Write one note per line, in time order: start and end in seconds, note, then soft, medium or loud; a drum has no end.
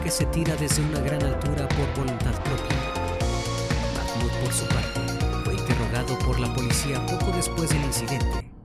0.00 0.92 D3 medium
0.00 0.92 C4 medium
0.00 0.93 F4 medium
0.00 0.93 A4 medium
0.00 1.18 C5 medium
0.00 0.93 D5 medium
0.00 1.18 F5 medium
0.00 1.18 A5 medium
0.00 1.16 D6 medium
0.00 riser medium
0.08 0.20 C5 loud
0.08 closed hi-hat medium
0.20 0.42 D2 medium
0.20 0.29 A3 medium
0.20 kick loud
0.20 closed hi-hat medium
0.33 0.45 D4 loud
0.33 closed hi-hat soft
0.45 0.67 D2 medium
0.45 0.54 A3 medium
0.45 snare medium
0.45 closed hi-hat medium
0.58 0.67 F4 medium
0.58 closed hi-hat medium
0.70 0.92 D2 loud
0.70 0.76 A3 medium
0.70 kick loud
0.70 snare loud
0.70 closed hi-hat medium
0.83 0.92 A4 loud
0.83 closed hi-hat soft
0.95 1.06 D1 loud
0.95 1.07 A3 medium
0.95 1.18 C4 medium
0.95 1.18 F4 medium
0.95 1.18 A4 medium
0.95 1.18 D5 medium
0.95 closed hi-hat medium
1.08 1.20 C5 loud
1.08 closed hi-hat medium
1.20 1.42 E1 loud
1.20 2.19 E3 medium
1.20 1.29 G3 medium
1.20 2.19 B3 medium
1.20 2.19 E4 medium
1.20 2.19 G4 medium
1.20 2.20 B4 medium
1.20 2.20 E5 medium
1.20 2.19 E5 medium
1.20 2.20 G5 medium
1.20 2.19 E6 medium
1.20 kick loud
1.20 closed hi-hat medium
1.33 1.45 E4 loud
1.45 1.67 E1 medium
1.45 1.54 G3 medium
1.45 kick medium
1.45 closed hi-hat medium
1.58 1.67 G4 medium
1.58 closed hi-hat soft
1.70 1.92 E1 loud
1.70 1.76 G3 medium
1.70 kick loud
1.70 snare loud
1.70 closed hi-hat medium
1.83 1.92 B4 loud
1.83 closed hi-hat soft
1.95 2.06 E1 medium
1.95 2.07 G3 medium
1.95 closed hi-hat medium
2.08 2.20 E5 loud
2.08 closed hi-hat soft
2.20 2.42 F1 medium
2.20 2.29 A3 medium
2.20 3.19 C5 medium
2.20 3.19 F5 medium
2.20 3.19 A5 medium
2.20 3.19 D#6 medium
2.20 kick loud
2.20 closed hi-hat medium
2.33 2.44 D#4 loud
2.33 closed hi-hat soft
2.45 2.67 F1 medium
2.45 2.93 F3 medium
2.45 2.93 C4 medium
2.45 2.54 D#4 medium
2.45 2.93 F4 medium
2.45 2.93 A4 medium
2.45 2.92 F5 loud
2.45 3.17 D#6 loud
2.45 snare medium
2.45 closed hi-hat medium
2.58 2.67 D#4 medium
2.58 closed hi-hat medium
2.70 2.81 C2 medium
2.70 2.76 C4 medium
2.70 kick loud
2.70 snare loud
2.70 closed hi-hat medium
2.83 2.88 D#4 loud
2.83 closed hi-hat soft
2.95 3.17 F1 loud
2.95 3.17 C4 loud
2.95 3.18 F4 medium
2.95 3.17 A4 medium
2.95 3.04 A4 medium
2.95 3.17 A5 loud
2.95 closed hi-hat medium
3.08 3.13 A4 loud
3.08 closed hi-hat medium
3.20 3.42 A#1 loud
3.20 4.93 A#2 medium
3.20 5.18 F3 medium
3.20 8.40 A#3 medium
3.20 3.29 A#3 medium
3.20 5.18 C#4 medium
3.20 4.92 C#4 medium
3.20 4.93 F4 medium
3.20 8.40 A#4 medium
3.20 4.92 A#4 medium
3.20 5.18 C#5 medium
3.20 4.92 F5 medium
3.20 3.67 C#6 loud
3.20 kick loud
3.20 closed hi-hat medium
3.20 crash loud
3.20 tambourine medium
3.20 downlifter medium
3.33 3.45 F4 loud
3.33 tambourine soft
3.45 3.67 A#1 medium
3.45 3.54 A#3 medium
3.45 closed hi-hat medium
3.58 3.67 A#4 medium
3.58 closed hi-hat medium
3.58 tambourine medium
3.70 3.92 A#1 loud
3.70 3.76 A#3 medium
3.70 3.96 A5 loud
3.70 kick loud
3.70 snare loud
3.70 closed hi-hat medium
3.70 tambourine medium
3.83 3.92 C#5 loud
3.83 closed hi-hat soft
3.83 tambourine soft
3.95 4.06 A#1 medium
3.95 4.07 A#3 medium
3.95 4.46 A#5 loud
3.95 closed hi-hat medium
4.08 4.20 F5 loud
4.08 closed hi-hat medium
4.08 tambourine medium
4.20 4.42 A#1 medium
4.20 4.29 A#3 medium
4.20 kick loud
4.20 closed hi-hat medium
4.20 tambourine medium
4.33 4.45 F4 loud
4.33 closed hi-hat soft
4.33 tambourine soft
4.45 4.67 A#1 medium
4.45 4.54 A#3 medium
4.45 5.20 F6 loud
4.45 closed hi-hat medium
4.58 4.67 A#4 medium
4.58 closed hi-hat medium
4.58 tambourine medium
4.70 4.81 F2 medium
4.70 4.76 A#3 medium
4.70 kick loud
4.70 snare loud
4.70 closed hi-hat medium
4.70 tambourine medium
4.83 4.92 C#5 loud
4.83 closed hi-hat soft
4.83 tambourine soft
4.95 5.17 A#1 loud
4.95 5.07 A#3 medium
4.95 5.17 C#4 medium
4.95 5.17 F4 medium
4.95 5.17 A#4 medium
4.95 5.17 F5 medium
4.95 closed hi-hat medium
5.08 5.20 F5 loud
5.08 closed hi-hat medium
5.08 tambourine medium
5.20 5.42 A#1 loud
5.20 7.18 D#3 medium
5.20 7.19 F#3 medium
5.20 6.92 A#3 medium
5.20 5.29 A#3 medium
5.20 6.92 D#4 medium
5.20 6.92 F#4 medium
5.20 7.19 F#4 medium
5.20 6.92 A#4 medium
5.20 6.92 F#5 medium
5.20 5.67 D#6 loud
5.20 kick loud
5.20 closed hi-hat medium
5.20 tambourine medium
5.33 5.45 F#4 loud
5.33 tambourine soft
5.45 5.67 A#1 medium
5.45 5.54 A#3 medium
5.45 kick medium
5.45 closed hi-hat medium
5.58 5.67 A#4 medium
5.58 closed hi-hat medium
5.58 tambourine medium
5.70 5.92 A#1 loud
5.70 5.76 A#3 medium
5.70 5.95 A#5 loud
5.70 kick loud
5.70 snare loud
5.70 closed hi-hat medium
5.70 tambourine soft
5.83 5.92 D#5 loud
5.83 closed hi-hat soft
5.83 tambourine soft
5.95 6.06 A#1 medium
5.95 6.07 A#3 medium
5.95 6.46 C6 loud
5.95 closed hi-hat medium
6.08 6.20 F#5 loud
6.08 closed hi-hat medium
6.08 tambourine medium
6.20 6.42 A#1 medium
6.20 6.29 A#3 medium
6.20 kick loud
6.20 closed hi-hat medium
6.20 tambourine soft
6.33 6.45 F#4 loud
6.33 closed hi-hat soft
6.33 tambourine soft
6.45 6.67 A#1 medium
6.45 6.54 A#3 medium
6.45 7.21 D#6 loud
6.45 closed hi-hat medium
6.58 6.67 A#4 medium
6.58 closed hi-hat medium
6.58 tambourine medium
6.70 6.81 F2 medium
6.70 6.76 A#3 medium
6.70 kick loud
6.70 snare loud
6.70 closed hi-hat medium
6.70 tambourine soft
6.83 6.92 D#5 loud
6.83 closed hi-hat soft
6.83 tambourine soft
6.95 7.17 A#1 medium
6.95 7.07 A#3 medium
6.95 7.17 D#4 medium
6.95 7.17 F#4 medium
6.95 7.17 A#4 medium
6.95 7.17 F#5 medium
6.95 closed hi-hat medium
7.08 7.20 F#5 loud
7.08 closed hi-hat medium
7.08 tambourine medium
7.20 7.42 A#1 loud
7.20 8.40 A#2 medium
7.20 8.40 C#3 medium
7.20 8.40 F3 medium
7.20 7.29 A#3 medium
7.20 8.40 C#4 medium
7.20 8.40 F4 medium
7.20 8.40 A#4 medium
7.20 8.40 F5 medium
7.20 7.67 C#6 loud
7.20 kick loud
7.20 closed hi-hat medium
7.20 tambourine medium
7.33 7.45 F4 loud
7.33 tambourine soft
7.45 7.67 A#1 medium
7.45 7.54 A#3 medium
7.45 closed hi-hat medium
7.58 7.67 A#4 medium
7.58 closed hi-hat medium
7.58 tambourine medium
7.70 7.92 A#1 loud
7.70 7.76 A#3 medium
7.70 7.94 A5 loud
7.70 kick loud
7.70 snare loud
7.70 closed hi-hat medium
7.70 tambourine soft
7.83 7.92 C#5 loud
7.83 closed hi-hat soft
7.83 tambourine soft
7.95 8.06 A#1 medium
7.95 8.07 A#3 medium
7.95 8.40 A#5 loud
7.95 closed hi-hat medium
8.08 8.20 F5 loud
8.08 closed hi-hat medium
8.08 tambourine medium
8.20 8.40 A#1 medium
8.20 8.29 A#3 medium
8.20 kick loud
8.20 closed hi-hat medium
8.20 tambourine soft
8.33 8.40 F4 loud
8.33 closed hi-hat soft
8.33 tambourine soft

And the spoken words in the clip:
que se tira desde una gran altura por voluntad propia. Mahmoud, por su parte, fue interrogado por la policía poco después del incidente,